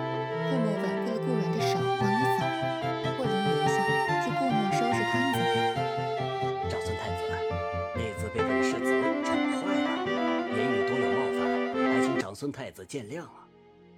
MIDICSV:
0, 0, Header, 1, 5, 480
1, 0, Start_track
1, 0, Tempo, 417246
1, 1825, Time_signature, 4, 2, 24, 8
1, 6627, Tempo, 438276
1, 9507, Tempo, 418410
1, 13887, End_track
2, 0, Start_track
2, 0, Title_t, "Violin"
2, 0, Program_c, 0, 40
2, 0, Note_on_c, 0, 69, 66
2, 377, Note_off_c, 0, 69, 0
2, 383, Note_on_c, 0, 70, 68
2, 642, Note_on_c, 0, 72, 66
2, 659, Note_off_c, 0, 70, 0
2, 859, Note_off_c, 0, 72, 0
2, 866, Note_on_c, 0, 70, 61
2, 1117, Note_on_c, 0, 69, 62
2, 1134, Note_off_c, 0, 70, 0
2, 1232, Note_off_c, 0, 69, 0
2, 1240, Note_on_c, 0, 72, 58
2, 1332, Note_off_c, 0, 72, 0
2, 1811, Note_on_c, 0, 77, 77
2, 2038, Note_off_c, 0, 77, 0
2, 2058, Note_on_c, 0, 79, 81
2, 2305, Note_on_c, 0, 81, 96
2, 2323, Note_off_c, 0, 79, 0
2, 2765, Note_on_c, 0, 79, 76
2, 2782, Note_off_c, 0, 81, 0
2, 3232, Note_off_c, 0, 79, 0
2, 3239, Note_on_c, 0, 77, 80
2, 3331, Note_off_c, 0, 77, 0
2, 3493, Note_on_c, 0, 76, 78
2, 3585, Note_off_c, 0, 76, 0
2, 3722, Note_on_c, 0, 79, 90
2, 4215, Note_on_c, 0, 82, 104
2, 4232, Note_off_c, 0, 79, 0
2, 4698, Note_on_c, 0, 81, 83
2, 4715, Note_off_c, 0, 82, 0
2, 4930, Note_off_c, 0, 81, 0
2, 4937, Note_on_c, 0, 77, 75
2, 5180, Note_on_c, 0, 79, 77
2, 5197, Note_off_c, 0, 77, 0
2, 5411, Note_off_c, 0, 79, 0
2, 5418, Note_on_c, 0, 77, 81
2, 5654, Note_on_c, 0, 82, 91
2, 5671, Note_off_c, 0, 77, 0
2, 6137, Note_on_c, 0, 79, 99
2, 6154, Note_off_c, 0, 82, 0
2, 6623, Note_on_c, 0, 77, 73
2, 6640, Note_off_c, 0, 79, 0
2, 7074, Note_on_c, 0, 76, 64
2, 7090, Note_off_c, 0, 77, 0
2, 7324, Note_off_c, 0, 76, 0
2, 7334, Note_on_c, 0, 76, 64
2, 7422, Note_off_c, 0, 76, 0
2, 7571, Note_on_c, 0, 76, 63
2, 8053, Note_on_c, 0, 77, 51
2, 8069, Note_off_c, 0, 76, 0
2, 9266, Note_off_c, 0, 77, 0
2, 9504, Note_on_c, 0, 79, 49
2, 9610, Note_on_c, 0, 84, 46
2, 9627, Note_off_c, 0, 79, 0
2, 9754, Note_on_c, 0, 79, 43
2, 9772, Note_off_c, 0, 84, 0
2, 9868, Note_on_c, 0, 84, 44
2, 9885, Note_off_c, 0, 79, 0
2, 9974, Note_off_c, 0, 84, 0
2, 9981, Note_on_c, 0, 79, 48
2, 10094, Note_on_c, 0, 84, 41
2, 10111, Note_off_c, 0, 79, 0
2, 10215, Note_on_c, 0, 79, 48
2, 10233, Note_off_c, 0, 84, 0
2, 10354, Note_on_c, 0, 84, 44
2, 10372, Note_off_c, 0, 79, 0
2, 10461, Note_off_c, 0, 84, 0
2, 10468, Note_on_c, 0, 81, 49
2, 10598, Note_on_c, 0, 84, 46
2, 10615, Note_off_c, 0, 81, 0
2, 10705, Note_on_c, 0, 81, 46
2, 10722, Note_off_c, 0, 84, 0
2, 10844, Note_on_c, 0, 84, 36
2, 10862, Note_off_c, 0, 81, 0
2, 10962, Note_off_c, 0, 84, 0
2, 10974, Note_on_c, 0, 81, 50
2, 11101, Note_on_c, 0, 84, 47
2, 11119, Note_off_c, 0, 81, 0
2, 11212, Note_on_c, 0, 81, 51
2, 11229, Note_off_c, 0, 84, 0
2, 11305, Note_on_c, 0, 84, 45
2, 11322, Note_off_c, 0, 81, 0
2, 11418, Note_off_c, 0, 84, 0
2, 11425, Note_on_c, 0, 79, 46
2, 11555, Note_on_c, 0, 83, 47
2, 11573, Note_off_c, 0, 79, 0
2, 11675, Note_on_c, 0, 79, 49
2, 11693, Note_off_c, 0, 83, 0
2, 11804, Note_on_c, 0, 83, 43
2, 11821, Note_off_c, 0, 79, 0
2, 11902, Note_off_c, 0, 83, 0
2, 11909, Note_on_c, 0, 79, 52
2, 12030, Note_on_c, 0, 83, 40
2, 12047, Note_off_c, 0, 79, 0
2, 12143, Note_on_c, 0, 79, 43
2, 12160, Note_off_c, 0, 83, 0
2, 12259, Note_on_c, 0, 83, 47
2, 12276, Note_off_c, 0, 79, 0
2, 12389, Note_off_c, 0, 83, 0
2, 12406, Note_on_c, 0, 79, 49
2, 12519, Note_on_c, 0, 83, 53
2, 12536, Note_off_c, 0, 79, 0
2, 12635, Note_on_c, 0, 79, 45
2, 12652, Note_off_c, 0, 83, 0
2, 12748, Note_on_c, 0, 83, 45
2, 12765, Note_off_c, 0, 79, 0
2, 12864, Note_off_c, 0, 83, 0
2, 12871, Note_on_c, 0, 79, 55
2, 13001, Note_on_c, 0, 83, 45
2, 13018, Note_off_c, 0, 79, 0
2, 13121, Note_on_c, 0, 79, 53
2, 13138, Note_off_c, 0, 83, 0
2, 13233, Note_on_c, 0, 83, 49
2, 13250, Note_off_c, 0, 79, 0
2, 13348, Note_off_c, 0, 83, 0
2, 13355, Note_on_c, 0, 79, 56
2, 13480, Note_on_c, 0, 84, 55
2, 13497, Note_off_c, 0, 79, 0
2, 13599, Note_on_c, 0, 79, 51
2, 13616, Note_off_c, 0, 84, 0
2, 13714, Note_on_c, 0, 84, 45
2, 13731, Note_off_c, 0, 79, 0
2, 13832, Note_off_c, 0, 84, 0
2, 13838, Note_on_c, 0, 79, 55
2, 13887, Note_off_c, 0, 79, 0
2, 13887, End_track
3, 0, Start_track
3, 0, Title_t, "Violin"
3, 0, Program_c, 1, 40
3, 0, Note_on_c, 1, 64, 52
3, 1316, Note_off_c, 1, 64, 0
3, 1350, Note_on_c, 1, 69, 59
3, 1837, Note_on_c, 1, 67, 58
3, 1854, Note_off_c, 1, 69, 0
3, 2771, Note_on_c, 1, 64, 58
3, 2789, Note_off_c, 1, 67, 0
3, 3241, Note_on_c, 1, 69, 68
3, 3258, Note_off_c, 1, 64, 0
3, 3728, Note_on_c, 1, 67, 66
3, 3745, Note_off_c, 1, 69, 0
3, 4678, Note_off_c, 1, 67, 0
3, 4685, Note_on_c, 1, 65, 66
3, 5164, Note_off_c, 1, 65, 0
3, 5174, Note_on_c, 1, 67, 64
3, 5661, Note_on_c, 1, 65, 66
3, 5679, Note_off_c, 1, 67, 0
3, 6138, Note_off_c, 1, 65, 0
3, 6145, Note_on_c, 1, 70, 73
3, 6620, Note_off_c, 1, 70, 0
3, 6628, Note_on_c, 1, 69, 65
3, 7089, Note_on_c, 1, 67, 60
3, 7106, Note_off_c, 1, 69, 0
3, 7573, Note_on_c, 1, 69, 57
3, 7589, Note_off_c, 1, 67, 0
3, 9268, Note_off_c, 1, 69, 0
3, 9500, Note_on_c, 1, 72, 49
3, 9618, Note_on_c, 1, 76, 47
3, 9635, Note_off_c, 1, 72, 0
3, 9743, Note_on_c, 1, 72, 43
3, 9760, Note_off_c, 1, 76, 0
3, 9861, Note_on_c, 1, 76, 49
3, 9878, Note_off_c, 1, 72, 0
3, 9973, Note_off_c, 1, 76, 0
3, 9979, Note_on_c, 1, 72, 56
3, 10103, Note_on_c, 1, 76, 43
3, 10120, Note_off_c, 1, 72, 0
3, 10226, Note_on_c, 1, 72, 53
3, 10243, Note_off_c, 1, 76, 0
3, 10339, Note_on_c, 1, 76, 43
3, 10357, Note_off_c, 1, 72, 0
3, 10460, Note_off_c, 1, 76, 0
3, 10467, Note_on_c, 1, 74, 51
3, 10582, Note_on_c, 1, 78, 47
3, 10600, Note_off_c, 1, 74, 0
3, 10713, Note_on_c, 1, 74, 42
3, 10730, Note_off_c, 1, 78, 0
3, 10826, Note_on_c, 1, 78, 37
3, 10844, Note_off_c, 1, 74, 0
3, 10948, Note_off_c, 1, 78, 0
3, 10955, Note_on_c, 1, 74, 53
3, 11065, Note_on_c, 1, 78, 51
3, 11082, Note_off_c, 1, 74, 0
3, 11186, Note_on_c, 1, 74, 51
3, 11203, Note_off_c, 1, 78, 0
3, 11310, Note_on_c, 1, 78, 49
3, 11327, Note_off_c, 1, 74, 0
3, 11422, Note_off_c, 1, 78, 0
3, 11428, Note_on_c, 1, 74, 45
3, 11548, Note_on_c, 1, 77, 42
3, 11565, Note_off_c, 1, 74, 0
3, 11665, Note_on_c, 1, 74, 45
3, 11682, Note_off_c, 1, 77, 0
3, 11790, Note_on_c, 1, 77, 46
3, 11808, Note_off_c, 1, 74, 0
3, 11908, Note_off_c, 1, 77, 0
3, 11915, Note_on_c, 1, 74, 48
3, 12023, Note_on_c, 1, 77, 44
3, 12040, Note_off_c, 1, 74, 0
3, 12154, Note_on_c, 1, 74, 50
3, 12171, Note_off_c, 1, 77, 0
3, 12282, Note_on_c, 1, 77, 48
3, 12299, Note_off_c, 1, 74, 0
3, 12391, Note_off_c, 1, 77, 0
3, 12398, Note_on_c, 1, 74, 46
3, 12524, Note_on_c, 1, 77, 50
3, 12542, Note_off_c, 1, 74, 0
3, 12641, Note_on_c, 1, 74, 39
3, 12658, Note_off_c, 1, 77, 0
3, 12760, Note_on_c, 1, 77, 42
3, 12778, Note_off_c, 1, 74, 0
3, 12873, Note_off_c, 1, 77, 0
3, 12879, Note_on_c, 1, 74, 53
3, 13014, Note_on_c, 1, 77, 46
3, 13031, Note_off_c, 1, 74, 0
3, 13139, Note_on_c, 1, 74, 46
3, 13156, Note_off_c, 1, 77, 0
3, 13254, Note_on_c, 1, 77, 49
3, 13271, Note_off_c, 1, 74, 0
3, 13355, Note_off_c, 1, 77, 0
3, 13362, Note_on_c, 1, 72, 52
3, 13481, Note_on_c, 1, 76, 46
3, 13498, Note_off_c, 1, 72, 0
3, 13599, Note_on_c, 1, 72, 48
3, 13616, Note_off_c, 1, 76, 0
3, 13717, Note_on_c, 1, 76, 52
3, 13734, Note_off_c, 1, 72, 0
3, 13833, Note_off_c, 1, 76, 0
3, 13839, Note_on_c, 1, 72, 58
3, 13887, Note_off_c, 1, 72, 0
3, 13887, End_track
4, 0, Start_track
4, 0, Title_t, "Viola"
4, 0, Program_c, 2, 41
4, 0, Note_on_c, 2, 64, 47
4, 158, Note_on_c, 2, 69, 45
4, 176, Note_off_c, 2, 64, 0
4, 880, Note_on_c, 2, 67, 43
4, 897, Note_off_c, 2, 69, 0
4, 1340, Note_off_c, 2, 67, 0
4, 1347, Note_on_c, 2, 67, 57
4, 1816, Note_off_c, 2, 67, 0
4, 1825, Note_on_c, 2, 67, 56
4, 2057, Note_off_c, 2, 67, 0
4, 2069, Note_on_c, 2, 67, 51
4, 2292, Note_off_c, 2, 67, 0
4, 2299, Note_on_c, 2, 67, 50
4, 2531, Note_off_c, 2, 67, 0
4, 2537, Note_on_c, 2, 67, 49
4, 2769, Note_off_c, 2, 67, 0
4, 2779, Note_on_c, 2, 64, 52
4, 2999, Note_off_c, 2, 64, 0
4, 3006, Note_on_c, 2, 64, 46
4, 3237, Note_off_c, 2, 64, 0
4, 3244, Note_on_c, 2, 64, 61
4, 3481, Note_off_c, 2, 64, 0
4, 3488, Note_on_c, 2, 64, 50
4, 3722, Note_off_c, 2, 64, 0
4, 3728, Note_on_c, 2, 69, 62
4, 3964, Note_off_c, 2, 69, 0
4, 3972, Note_on_c, 2, 69, 59
4, 4203, Note_off_c, 2, 69, 0
4, 4210, Note_on_c, 2, 69, 53
4, 4437, Note_off_c, 2, 69, 0
4, 4444, Note_on_c, 2, 69, 52
4, 4684, Note_off_c, 2, 69, 0
4, 4690, Note_on_c, 2, 65, 55
4, 4929, Note_off_c, 2, 65, 0
4, 4939, Note_on_c, 2, 65, 50
4, 5172, Note_off_c, 2, 65, 0
4, 5179, Note_on_c, 2, 65, 60
4, 5415, Note_off_c, 2, 65, 0
4, 5422, Note_on_c, 2, 65, 58
4, 5657, Note_off_c, 2, 65, 0
4, 5663, Note_on_c, 2, 65, 72
4, 5898, Note_off_c, 2, 65, 0
4, 5903, Note_on_c, 2, 65, 53
4, 6134, Note_off_c, 2, 65, 0
4, 6141, Note_on_c, 2, 65, 46
4, 6380, Note_off_c, 2, 65, 0
4, 6395, Note_on_c, 2, 65, 50
4, 6629, Note_off_c, 2, 65, 0
4, 6634, Note_on_c, 2, 69, 54
4, 6851, Note_off_c, 2, 69, 0
4, 6858, Note_on_c, 2, 69, 48
4, 7091, Note_off_c, 2, 69, 0
4, 7099, Note_on_c, 2, 67, 53
4, 7332, Note_off_c, 2, 67, 0
4, 7341, Note_on_c, 2, 67, 41
4, 7565, Note_off_c, 2, 67, 0
4, 7572, Note_on_c, 2, 69, 53
4, 7804, Note_off_c, 2, 69, 0
4, 7811, Note_on_c, 2, 69, 41
4, 8044, Note_off_c, 2, 69, 0
4, 8050, Note_on_c, 2, 69, 53
4, 8542, Note_on_c, 2, 74, 56
4, 8558, Note_off_c, 2, 69, 0
4, 9030, Note_on_c, 2, 72, 46
4, 9047, Note_off_c, 2, 74, 0
4, 9499, Note_off_c, 2, 72, 0
4, 9506, Note_on_c, 2, 60, 68
4, 9934, Note_off_c, 2, 60, 0
4, 9984, Note_on_c, 2, 60, 64
4, 10413, Note_off_c, 2, 60, 0
4, 10473, Note_on_c, 2, 60, 64
4, 10901, Note_off_c, 2, 60, 0
4, 10954, Note_on_c, 2, 60, 65
4, 11380, Note_off_c, 2, 60, 0
4, 11439, Note_on_c, 2, 59, 68
4, 11861, Note_off_c, 2, 59, 0
4, 11914, Note_on_c, 2, 59, 60
4, 12340, Note_off_c, 2, 59, 0
4, 12391, Note_on_c, 2, 59, 62
4, 12817, Note_off_c, 2, 59, 0
4, 12879, Note_on_c, 2, 59, 75
4, 13298, Note_off_c, 2, 59, 0
4, 13351, Note_on_c, 2, 60, 82
4, 13772, Note_off_c, 2, 60, 0
4, 13834, Note_on_c, 2, 60, 67
4, 13887, Note_off_c, 2, 60, 0
4, 13887, End_track
5, 0, Start_track
5, 0, Title_t, "Cello"
5, 0, Program_c, 3, 42
5, 0, Note_on_c, 3, 48, 43
5, 381, Note_off_c, 3, 48, 0
5, 386, Note_on_c, 3, 52, 53
5, 857, Note_off_c, 3, 52, 0
5, 874, Note_on_c, 3, 55, 54
5, 1340, Note_off_c, 3, 55, 0
5, 1352, Note_on_c, 3, 52, 55
5, 1818, Note_off_c, 3, 52, 0
5, 1831, Note_on_c, 3, 47, 58
5, 1923, Note_off_c, 3, 47, 0
5, 2065, Note_on_c, 3, 47, 49
5, 2157, Note_off_c, 3, 47, 0
5, 2300, Note_on_c, 3, 47, 62
5, 2392, Note_off_c, 3, 47, 0
5, 2543, Note_on_c, 3, 47, 58
5, 2635, Note_off_c, 3, 47, 0
5, 2767, Note_on_c, 3, 48, 56
5, 2859, Note_off_c, 3, 48, 0
5, 3007, Note_on_c, 3, 48, 57
5, 3099, Note_off_c, 3, 48, 0
5, 3253, Note_on_c, 3, 48, 59
5, 3345, Note_off_c, 3, 48, 0
5, 3496, Note_on_c, 3, 48, 63
5, 3588, Note_off_c, 3, 48, 0
5, 3727, Note_on_c, 3, 49, 56
5, 3819, Note_off_c, 3, 49, 0
5, 3974, Note_on_c, 3, 49, 53
5, 4066, Note_off_c, 3, 49, 0
5, 4209, Note_on_c, 3, 49, 62
5, 4301, Note_off_c, 3, 49, 0
5, 4463, Note_on_c, 3, 49, 58
5, 4555, Note_off_c, 3, 49, 0
5, 4692, Note_on_c, 3, 50, 64
5, 4784, Note_off_c, 3, 50, 0
5, 4931, Note_on_c, 3, 50, 60
5, 5023, Note_off_c, 3, 50, 0
5, 5180, Note_on_c, 3, 50, 63
5, 5272, Note_off_c, 3, 50, 0
5, 5414, Note_on_c, 3, 50, 62
5, 5506, Note_off_c, 3, 50, 0
5, 5661, Note_on_c, 3, 46, 59
5, 5753, Note_off_c, 3, 46, 0
5, 5905, Note_on_c, 3, 46, 53
5, 5997, Note_off_c, 3, 46, 0
5, 6140, Note_on_c, 3, 46, 66
5, 6232, Note_off_c, 3, 46, 0
5, 6384, Note_on_c, 3, 46, 53
5, 6476, Note_off_c, 3, 46, 0
5, 6626, Note_on_c, 3, 48, 59
5, 6714, Note_off_c, 3, 48, 0
5, 6861, Note_on_c, 3, 48, 50
5, 6949, Note_off_c, 3, 48, 0
5, 7107, Note_on_c, 3, 48, 50
5, 7195, Note_off_c, 3, 48, 0
5, 7345, Note_on_c, 3, 48, 51
5, 7433, Note_off_c, 3, 48, 0
5, 7584, Note_on_c, 3, 41, 52
5, 7672, Note_off_c, 3, 41, 0
5, 7827, Note_on_c, 3, 41, 47
5, 7914, Note_off_c, 3, 41, 0
5, 8062, Note_on_c, 3, 41, 52
5, 8150, Note_off_c, 3, 41, 0
5, 8298, Note_on_c, 3, 41, 39
5, 8386, Note_off_c, 3, 41, 0
5, 8538, Note_on_c, 3, 41, 54
5, 8625, Note_off_c, 3, 41, 0
5, 8787, Note_on_c, 3, 41, 47
5, 8875, Note_off_c, 3, 41, 0
5, 9025, Note_on_c, 3, 41, 48
5, 9113, Note_off_c, 3, 41, 0
5, 9268, Note_on_c, 3, 41, 44
5, 9356, Note_off_c, 3, 41, 0
5, 9500, Note_on_c, 3, 69, 86
5, 9550, Note_off_c, 3, 69, 0
5, 9633, Note_on_c, 3, 67, 65
5, 9866, Note_off_c, 3, 67, 0
5, 9873, Note_on_c, 3, 65, 61
5, 9921, Note_off_c, 3, 65, 0
5, 9981, Note_on_c, 3, 67, 92
5, 10222, Note_off_c, 3, 67, 0
5, 10230, Note_on_c, 3, 64, 77
5, 10350, Note_off_c, 3, 64, 0
5, 10359, Note_on_c, 3, 62, 65
5, 10466, Note_on_c, 3, 64, 89
5, 10484, Note_off_c, 3, 62, 0
5, 10595, Note_on_c, 3, 62, 75
5, 10612, Note_off_c, 3, 64, 0
5, 10834, Note_on_c, 3, 60, 63
5, 10851, Note_off_c, 3, 62, 0
5, 10939, Note_off_c, 3, 60, 0
5, 10946, Note_on_c, 3, 62, 74
5, 11186, Note_on_c, 3, 64, 72
5, 11203, Note_off_c, 3, 62, 0
5, 11305, Note_off_c, 3, 64, 0
5, 11312, Note_on_c, 3, 66, 73
5, 11361, Note_off_c, 3, 66, 0
5, 11427, Note_on_c, 3, 67, 77
5, 11478, Note_off_c, 3, 67, 0
5, 11549, Note_on_c, 3, 64, 71
5, 11797, Note_on_c, 3, 65, 66
5, 11814, Note_off_c, 3, 64, 0
5, 11906, Note_off_c, 3, 65, 0
5, 11913, Note_on_c, 3, 67, 78
5, 13089, Note_off_c, 3, 67, 0
5, 13355, Note_on_c, 3, 69, 83
5, 13480, Note_on_c, 3, 67, 81
5, 13498, Note_off_c, 3, 69, 0
5, 13719, Note_on_c, 3, 65, 74
5, 13736, Note_off_c, 3, 67, 0
5, 13828, Note_on_c, 3, 67, 95
5, 13846, Note_off_c, 3, 65, 0
5, 13887, Note_off_c, 3, 67, 0
5, 13887, End_track
0, 0, End_of_file